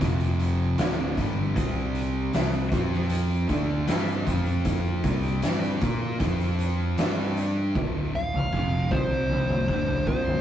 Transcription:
0.00 F1 F2 C3 F3, kick, closed hi-hat
0.20 closed hi-hat
0.40 closed hi-hat
0.78 D1 D2 A2 D3, snare, closed hi-hat
1.17 G1 G2 D3 G3, kick, closed hi-hat
1.54 C2 C3 G3 C4, kick, closed hi-hat
1.95 closed hi-hat
2.33 C2 C3 G3, snare, closed hi-hat
2.52 closed hi-hat
2.72 F2 F3 C4 F4, kick, closed hi-hat
2.93 snare
3.10 closed hi-hat
3.30 closed hi-hat
3.49 D2 D3 A3 D4, kick, closed hi-hat
3.87 G2 G3 D4 G4, snare, closed hi-hat
4.07 closed hi-hat
4.26 F2 F3 C4 F4, kick, closed hi-hat
4.45 closed hi-hat
4.65 kick, closed hi-hat
5.04 C2 C3 G3 C4, kick, closed hi-hat
5.23 closed hi-hat
5.42 G2 G3 D4 G4, snare, closed hi-hat
5.62 closed hi-hat
5.81 A#2 A#3 F4 A#4, kick, closed hi-hat
6.20 F2 F3 C4 F4, kick, closed hi-hat
6.40 closed hi-hat
6.59 closed hi-hat
6.97 G2 G3 D4 G4, snare, closed hi-hat
7.19 snare
7.37 closed hi-hat
7.75 D1 D2 A2 D3, kick, floor tom
8.14 D1 D2 A2 F5
8.34 floor tom
8.52 F1 F2 C3 F3, kick
8.91 C2 C3 G3 C4 C5, kick, floor tom
9.29 floor tom
9.49 mid tom
9.68 D1 D2 A2 D3, kick
9.87 floor tom
10.07 C2 C3 G3 C4 C5, kick
10.26 mid tom

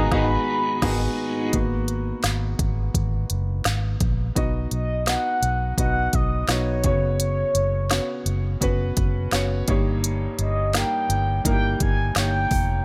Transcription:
Already playing: G#2 D#3 G#3 B3 D#4 F#4 G#4 D#5 F#5 A#5
0.11 G#1 D#3 B3 D#4 F#4 G#4 D#5 B5, kick, snare
0.82 G#1 D#3 B3 D#4 F#4 G#4 D#5, kick, snare, crash
1.53 G#1 A#3 B3 F#4, kick, closed hi-hat
1.88 closed hi-hat
2.24 G#1, snare, clap, closed hi-hat
2.59 G#1, kick, closed hi-hat
2.94 G#1, kick, closed hi-hat
3.30 F#1, closed hi-hat
3.65 G#1, snare, clap, closed hi-hat
4.00 A#1, kick, closed hi-hat
4.35 B1 B3 D#4 F#4 D#5, kick, closed hi-hat
4.71 B1 D#5, closed hi-hat
5.06 B3 D#4 F#4 D#5 F#5, snare, clap, closed hi-hat
5.42 B1, closed hi-hat
5.77 B1 B3 D#4 F#4 D#5 F#5, kick, closed hi-hat
6.13 B1 D#5, kick, closed hi-hat
6.48 B1 B3 D#4 F#4 C#5 D#5, snare, clap, closed hi-hat
6.84 F#1 C#3 B3 C#4 F#4 C#5, kick, closed hi-hat
7.20 C#5, closed hi-hat
7.55 F#1, closed hi-hat
7.90 B3 C#4 F#4 C#5, snare, clap, closed hi-hat
8.26 F#1, closed hi-hat
8.61 F#1 B3 C#4 F#4 B4, kick, closed hi-hat
8.97 F#1, kick, closed hi-hat
9.32 F#1 B3 C#4 F#4 C#5, snare, clap, closed hi-hat
9.68 G1 G2 G3 A#3 D#4 G4 C#5, kick, closed hi-hat
10.04 closed hi-hat
10.39 G1 D#5, closed hi-hat
10.73 A#3 D#4 G4 A#4 G5, snare, clap, closed hi-hat
11.09 G1, closed hi-hat
11.44 G1 A#3 D#4 E4 A#4 G5, kick, closed hi-hat
11.52 G4
11.80 G1 G#5, kick, closed hi-hat
12.15 G1 A#3 D#4 G4 C#5 G5, snare, clap, closed hi-hat
12.51 F1, kick, open hi-hat

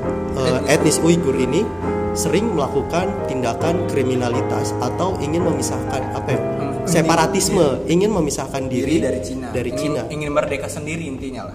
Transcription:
0.03 F2 G#3 C4
0.07 D#4 G4
0.75 F2 G#3 C4
0.79 D#4 G4
1.82 F2 G#3 C4
1.86 D#4 G#4
3.01 G4 C5
3.19 A#4 D#5
3.46 C5 F5
3.60 G#2 A#3 C4
3.64 D#4 G4
4.32 G#2 A#3 C4
4.37 D#4 G#4
5.39 G#2 A#3 C4
5.44 D#4 A#4
5.87 G5
6.02 G#5
6.29 C3 G#3 A#3 E5
6.33 E4 G4
6.59 F5
6.77 E5
7.20 F2 D#3 G#3 G4
8.55 C5
8.99 D#5
9.71 D#5
10.33 C5

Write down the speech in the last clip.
eh, etnis Uighur. Ini sering melakukan tindakan kriminalitas atau ingin memisahkan apa ya separatisme. Ingin memisahkan diri, diri dari Cina. dari ingin, Cina. ingin merdeka sendiri intinya lah.